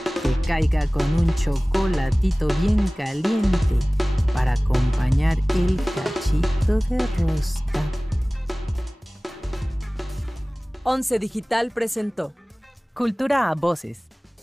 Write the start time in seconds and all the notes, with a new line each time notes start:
0.06 snare, closed hi-hat
0.16 snare, closed hi-hat
0.25 F1, snare, closed hi-hat
0.43 D1, closed hi-hat
0.62 E1, kick, closed hi-hat
0.81 closed hi-hat
1.00 snare, closed hi-hat
1.18 kick, closed hi-hat
1.28 snare
1.37 E1, closed hi-hat
1.56 closed hi-hat
1.66 E1
1.74 snare, closed hi-hat
1.94 snare, closed hi-hat
2.12 E1, kick, closed hi-hat
2.31 closed hi-hat
2.50 snare, closed hi-hat
2.68 kick, closed hi-hat
2.78 snare
2.87 closed hi-hat
3.06 open hi-hat
3.25 snare, closed hi-hat
3.43 F#1, snare, closed hi-hat
3.53 snare, closed hi-hat
3.62 G1, kick, closed hi-hat
3.81 closed hi-hat
4.00 snare, closed hi-hat
4.18 kick, closed hi-hat
4.28 snare
4.37 G1, closed hi-hat
4.56 closed hi-hat
4.66 G1
4.75 snare, closed hi-hat
4.93 snare, closed hi-hat
5.12 G1, kick, closed hi-hat
5.31 closed hi-hat
5.50 snare, closed hi-hat
5.68 kick, closed hi-hat
5.78 snare
5.87 snare, closed hi-hat
5.97 snare, closed hi-hat
6.06 snare, closed hi-hat
6.16 snare, closed hi-hat
6.25 G1, closed hi-hat
6.43 F1, snare, closed hi-hat
6.62 E1, kick, closed hi-hat
6.81 closed hi-hat
7.00 snare, closed hi-hat
7.18 kick, closed hi-hat
7.28 snare
7.37 E1, closed hi-hat
7.56 closed hi-hat
7.66 E1
7.74 snare, closed hi-hat
7.93 snare, closed hi-hat
8.12 E1, kick, closed hi-hat
8.31 closed hi-hat
8.50 snare, closed hi-hat
8.68 kick, closed hi-hat
8.78 snare
8.87 closed hi-hat
9.06 open hi-hat
9.25 snare, closed hi-hat
9.43 F#1, snare, closed hi-hat
9.53 snare, closed hi-hat
9.62 G1, kick, closed hi-hat
9.81 closed hi-hat
9.99 snare, closed hi-hat
10.18 kick, closed hi-hat
10.28 snare
10.37 G1, closed hi-hat
10.56 closed hi-hat
10.66 G1
10.74 snare, closed hi-hat
11.12 G1, snare, closed hi-hat
11.31 snare, closed hi-hat
11.41 snare, closed hi-hat
11.50 snare, closed hi-hat
11.60 snare, closed hi-hat
11.87 snare, closed hi-hat
11.97 snare, closed hi-hat
12.06 closed hi-hat
12.25 F1, closed hi-hat
12.44 D1, snare, closed hi-hat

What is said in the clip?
te caiga con un chocolatito bien caliente para acompañar el cachito de rosca. Once Digital presentó Cultura a Voces.